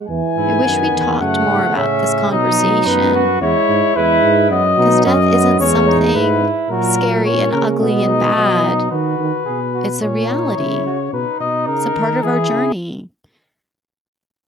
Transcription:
0.07 bass trombone E2, euphonium E3, trumpet G#5
0.36 bass trombone G#2, flugelhorn E4
0.64 bass trombone F#2, euphonium D#3, flugelhorn B3
0.92 bass trombone E2
1.20 bass trombone F#2, euphonium C#3, flugelhorn A3, trumpet F#5
1.48 bass trombone G#2
1.75 bass trombone A2, euphonium C#3, flugelhorn C#4, trumpet E5
2.31 bass trombone B2, euphonium F#3, flugelhorn D#4, trumpet D#5
2.60 euphonium F#3
2.86 bass trombone F#2, euphonium B3, trumpet B4
3.14 flugelhorn F#4
3.41 bass trombone E2, euphonium G#3, flugelhorn E4, trumpet C#5
3.68 bass trombone G#2
3.96 bass trombone E2, euphonium G#3, flugelhorn E4, trumpet B4
4.23 bass trombone G#2
4.50 bass trombone F#2, euphonium F#3, flugelhorn B3, trumpet D#5
4.78 bass trombone B2, flugelhorn D#4
5.05 bass trombone F#2, euphonium F#3, flugelhorn C#4, trumpet D#5
5.33 flugelhorn B3
5.60 bass trombone E2, euphonium G#3, flugelhorn C#4, trumpet C#5
5.87 flugelhorn D#4
6.14 bass trombone G#2, flugelhorn E4, trumpet B4
6.69 bass trombone A#2, euphonium F#3, flugelhorn F#4, trumpet A#4
7.25 euphonium A#3, flugelhorn C#4, trumpet C#5
7.52 bass trombone C#3, trumpet A#4
7.80 bass trombone B2, euphonium G#3, flugelhorn B3, trumpet D#5
8.08 flugelhorn D#4
8.35 bass trombone B2, euphonium F#3, flugelhorn B3
8.62 flugelhorn D#4
8.91 bass trombone D#3, flugelhorn F#4, trumpet B4
9.19 bass trombone D#3
9.46 bass trombone B2, flugelhorn G#4
9.74 flugelhorn F#4
10.02 bass trombone A#2, flugelhorn C#4, trumpet C#5
10.30 flugelhorn D#4
10.57 bass trombone C#3, flugelhorn E4
10.86 flugelhorn F#4
11.13 bass trombone B2, flugelhorn D#4, trumpet B4
11.40 bass trombone B2, trumpet D#5
11.67 bass trombone C#3, trumpet A#4
11.95 bass trombone D#3
12.23 bass trombone E3, flugelhorn E4, trumpet G#4
12.51 bass trombone C#3

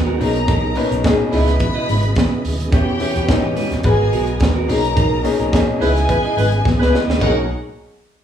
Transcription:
Already playing: fingered electric bass D#2, tonewheel organ G#3 B3 D#4 F#5 A#5, grand piano G#3 F#4 A#4 B4
0.05 clean electric guitar B3 F#4 A#4, high conga
0.18 fingered electric bass B1, grand piano B2 A#3 C#4 D#4 G#4, tonewheel organ B2 A#3 D#5, clean electric guitar D#4 G#4 B4, string section A#4 A#5, open hi-hat
0.34 muted clean electric guitar stroke, closed hi-hat
0.47 fingered electric bass B1, clean electric guitar D#4 G#4 A#4, kick, closed hi-hat, muted conga
0.63 muted clean electric guitar stroke
0.75 grand piano B2 A#3 C#4 D#4 B4, muted clean electric guitar stroke, open hi-hat
0.90 fingered electric bass B1, clean electric guitar D#4 G#4 A#4, closed hi-hat
1.04 grand piano B2 A#3 C#4 D#4 G#4, muted clean electric guitar stroke, kick, snare, closed hi-hat, high conga
1.18 muted clean electric guitar stroke
1.31 fingered electric bass C#2, tonewheel organ C#3 E3 G#3, grand piano C#3 B3 D#4 E4, clean electric guitar E4 B4 D#5, string section B4 B5, open hi-hat
1.46 clean electric guitar E4 B4 D#5, snare, closed hi-hat
1.59 muted clean electric guitar stroke, kick, closed hi-hat, muted conga
1.74 clean electric guitar E4 B4 D#5
1.88 fingered electric bass G#1, clean electric guitar E4 B4 D#5, open hi-hat, muted conga, low conga
2.02 muted clean electric guitar stroke, closed hi-hat
2.15 muted clean electric guitar stroke, kick, snare, closed hi-hat, high conga
2.30 muted clean electric guitar stroke, high conga
2.45 fingered electric bass D#2, open hi-hat
2.58 muted clean electric guitar stroke, closed hi-hat
2.71 fingered electric bass E2, grand piano E3 B3 C#4 G4, tonewheel organ E3 C#4 G4, clean electric guitar C#4 G4 B4, string section G4 G5, kick, closed hi-hat
2.86 muted clean electric guitar stroke
3.00 grand piano E3 B3 C#4 G4, muted clean electric guitar stroke, open hi-hat
3.14 fingered electric bass E2, clean electric guitar C#4 G4 B4, closed hi-hat
3.27 grand piano E3 B3 C#4 D#4, muted clean electric guitar stroke, muted fingered electric bass stroke, kick, snare, closed hi-hat, high conga
3.42 fingered electric bass E3, clean electric guitar C#4 G4 B4
3.56 clean electric guitar C#4 G4 B4, open hi-hat, low conga
3.71 fingered electric bass E2, muted clean electric guitar stroke, snare, closed hi-hat
3.83 fingered electric bass G#1, grand piano G#3 F#4 A#4 B4, tonewheel organ G#3 B3 D#5 A#5, string section G#4 G#5, kick, closed hi-hat, muted conga
3.99 muted clean electric guitar stroke
4.12 fingered electric bass B1, clean electric guitar B3 F#4 A#4, open hi-hat, muted conga
4.26 muted clean electric guitar stroke, closed hi-hat
4.40 fingered electric bass D#2, muted clean electric guitar stroke, kick, snare, closed hi-hat, high conga
4.54 clean electric guitar B3 F#4 A#4, high conga
4.67 fingered electric bass B1, grand piano B2 A#3 C#4 D#4 G#4, tonewheel organ B2 A#3, clean electric guitar D#4 G#4 B4, string section A#4 A#5, open hi-hat
4.83 muted clean electric guitar stroke, closed hi-hat
4.96 fingered electric bass B1, clean electric guitar D#4 G#4 A#4, kick, closed hi-hat
5.12 muted clean electric guitar stroke
5.23 grand piano B2 A#3 C#4 D#4 G#4, open hi-hat
5.38 fingered electric bass B1, clean electric guitar D#4 G#4 A#4, closed hi-hat
5.52 grand piano B2 A#3 C#4 D#4 G#4, muted clean electric guitar stroke, kick, snare, closed hi-hat, high conga
5.67 muted clean electric guitar stroke
5.80 fingered electric bass C#2, grand piano C#3 B3 D#4 E4, tonewheel organ C#3 E3 G#3 B3, clean electric guitar E4 B4 D#5, horn section E4 G#4 B4, string section G#4 G#5, open hi-hat
5.95 clean electric guitar E4 B4 D#5, snare, closed hi-hat
6.08 horn section E4 G#4 B4, muted clean electric guitar stroke, kick, closed hi-hat, muted conga
6.23 clean electric guitar E4 B4 D#5
6.36 fingered electric bass G#1, clean electric guitar E4 B4 D#5, horn section E4 G#4 B4, open hi-hat, muted conga, low conga
6.51 muted clean electric guitar stroke, closed hi-hat
6.65 fingered electric bass B1, muted clean electric guitar stroke, kick, snare, high conga
6.79 fingered electric bass C#2, horn section E4 G#4 B4, muted clean electric guitar stroke, snare, high conga
6.92 clean electric guitar E4 B4 D#5, snare
7.07 fingered electric bass D#2, clean electric guitar E4 B4 D#5, snare, high conga
7.20 fingered electric bass B1, grand piano B2 A#3 C#4 D#4 G#4, tonewheel organ B2 F#3 G#3 A#3 C#4 D#4, horn section F#3 D#4 A#4, string section D#4 C#5 F#5, clean electric guitar D#4 G#4 A#4, kick, crash, muted conga

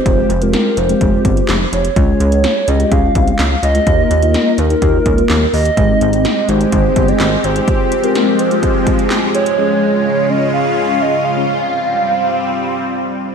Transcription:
0.06 analog synth bass F1, analog polysynth G#3 C4 F4 G4, soft synth lead C5, kick, closed hi-hat
0.30 analog synth bass F1, closed hi-hat
0.42 analog polysynth G#3 C4 F4 G4, soft synth lead A#4, closed hi-hat
0.53 snare, closed hi-hat
0.77 analog synth bass F1, soft synth lead C5, closed hi-hat
0.89 analog polysynth G#3 C4 F4 G4, closed hi-hat
1.01 analog synth bass F1, kick, closed hi-hat
1.25 analog synth bass G1, kick, closed hi-hat
1.37 closed hi-hat
1.49 analog synth bass F1, snare, clap, closed hi-hat
1.73 analog synth bass F1, soft synth lead C#5, closed hi-hat
1.85 closed hi-hat
1.96 analog synth bass C#2, analog polysynth G#3 C#4 F4 G#4, kick, closed hi-hat
2.20 analog synth bass C#2, closed hi-hat
2.32 closed hi-hat
2.44 snare, closed hi-hat
2.68 analog synth bass C#2, analog polysynth G#3 C#4 F4 G4, soft synth lead D#5, closed hi-hat
2.80 closed hi-hat
2.92 analog synth bass C#2, soft synth lead F5, kick, closed hi-hat
3.15 analog synth bass C2, kick, closed hi-hat
3.28 closed hi-hat
3.39 analog synth bass C#2, soft synth lead F5, snare, clap, closed hi-hat
3.63 analog synth bass C#2, soft synth lead D#5, closed hi-hat
3.75 analog polysynth G#3 C#4 F4 G#4, closed hi-hat
3.87 analog synth bass D#2, analog polysynth A#3 D#4 F4 A#4, kick, closed hi-hat
4.10 analog synth bass D#2, closed hi-hat
4.22 analog polysynth A#3 D#4 F4 A#4, closed hi-hat
4.34 snare, closed hi-hat
4.58 analog synth bass D#2, soft synth lead A#4, closed hi-hat
4.70 analog polysynth A#3 D#4 F4 A#4, closed hi-hat
4.82 analog synth bass D#2, kick, closed hi-hat
5.06 analog synth bass C#2, kick, closed hi-hat
5.18 closed hi-hat
5.30 analog synth bass D#2, snare, clap, closed hi-hat
5.53 analog synth bass D#2, soft synth lead D#5, open hi-hat
5.65 closed hi-hat
5.77 analog synth bass G#1, analog polysynth G#3 C4 D#4 G4, analog synth pad G#3 C4 G4, kick, closed hi-hat
6.01 analog synth bass G#1, closed hi-hat
6.13 closed hi-hat
6.25 snare, closed hi-hat
6.49 analog synth bass G#1, analog polysynth G#3 C4 D#4 G4, soft synth lead C5, closed hi-hat
6.61 closed hi-hat
6.72 analog synth bass G#1, soft synth lead C5, kick, closed hi-hat
6.96 analog synth bass G1, kick, closed hi-hat
7.08 soft synth lead D#5, closed hi-hat
7.20 analog synth bass G#1, snare, clap, closed hi-hat
7.44 analog synth bass G#1, soft synth lead C5, closed hi-hat
7.56 analog polysynth G#3 C4 D#4 G4, closed hi-hat
7.68 analog synth pad F3 G#3, analog polysynth G#3 C4 F4 G4, soft synth lead C5, kick, closed hi-hat
7.92 closed hi-hat
8.03 analog polysynth G#3 C4 F4 G4, soft synth lead A#4, closed hi-hat
8.15 snare, closed hi-hat
8.39 soft synth lead C5, closed hi-hat
8.51 analog polysynth G#3 C4 F4 G4, closed hi-hat
8.63 kick, closed hi-hat
8.87 kick, closed hi-hat
8.99 closed hi-hat
9.10 snare, clap, closed hi-hat
9.34 soft synth lead C#5, closed hi-hat
9.46 closed hi-hat
9.58 analog synth pad C#3 C#4 F4, analog polysynth G#3 C#4 F4 G#4
10.29 analog polysynth G#3 C#4 F4 G#4, soft synth lead D#5
10.54 soft synth lead F5
10.77 soft synth lead F5
11.01 soft synth lead D#5
11.25 soft synth lead F5
11.37 analog polysynth G#3 C#4 F4 G#4
11.49 analog synth pad G3 C4

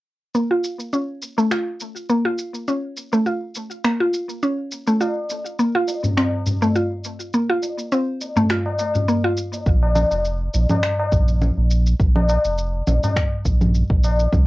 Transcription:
0.35 synth pluck A#3, shaker
0.51 synth pluck F4
0.64 shaker
0.80 shaker
0.93 synth pluck C#4, shaker
1.22 shaker
1.38 synth pluck A3, shaker
1.51 synth pluck F4, finger snap, shaker
1.80 shaker
1.96 shaker
2.10 synth pluck A#3, shaker
2.25 synth pluck F4
2.39 shaker
2.55 shaker
2.68 synth pluck C#4, shaker
2.97 shaker
3.13 synth pluck A3, shaker
3.26 synth pluck F4, shaker
3.55 shaker
3.71 shaker
3.84 synth pluck A#3, finger snap, shaker
4.00 synth pluck F4
4.14 shaker
4.29 shaker
4.43 synth pluck C#4, shaker
4.72 shaker
4.87 synth pluck A3, shaker
5.01 synth pluck F4, tabla na, shaker
5.30 tabla tin, shaker
5.46 shaker
5.59 synth pluck A#3, shaker
5.75 synth pluck F4
5.88 tabla tin, shaker
6.04 tabla ge, shaker
6.17 synth pluck C4, finger snap, tabla na, shaker
6.46 tabla ge, shaker
6.62 synth pluck A3, tabla tin, shaker
6.75 synth pluck F4, shaker
6.92 tabla tin
7.04 shaker
7.20 shaker
7.34 synth pluck A#3, shaker
7.49 synth pluck F4
7.62 tabla tin, shaker
7.79 shaker
7.92 synth pluck C4, shaker
8.21 tabla tin, shaker
8.36 synth pluck A3, tabla ge, shaker
8.50 synth pluck F4, finger snap, shaker
8.66 tabla na
8.79 tabla na, shaker
8.95 tabla ge, shaker
9.08 synth pluck A#3, shaker
9.24 synth pluck F4
9.37 shaker
9.53 tabla tin, shaker
9.66 sub bass A#1, kick, shaker
9.83 tabla na
9.95 tabla na, tabla tin, low conga, shaker
10.11 sub bass F1, tabla na, shaker
10.25 shaker
10.54 sub bass A#1, tabla tin, shaker
10.70 tabla na, low conga, tabla ge, shaker
10.83 finger snap, shaker
10.99 tabla na
11.12 sub bass A#1, kick, tabla ge, shaker
11.28 tabla tin, shaker
11.42 low conga, shaker
11.57 sub bass A#1, tabla tin
11.71 shaker
11.87 shaker
12.00 sub bass A#1, kick, shaker
12.16 tabla na, low conga
12.29 tabla na, tabla tin, shaker
12.45 sub bass F1, shaker
12.58 shaker
12.87 sub bass A#1, tabla tin, low conga, shaker
13.03 tabla na, tabla ge, shaker
13.16 finger snap, kick, shaker
13.45 sub bass A#1, kick, shaker
13.61 tabla ge, low conga, shaker
13.75 shaker
13.90 sub bass A#1, kick, tabla tin
14.04 tabla na, shaker
14.19 tabla tin, shaker
14.33 sub bass C2, kick, low conga, shaker

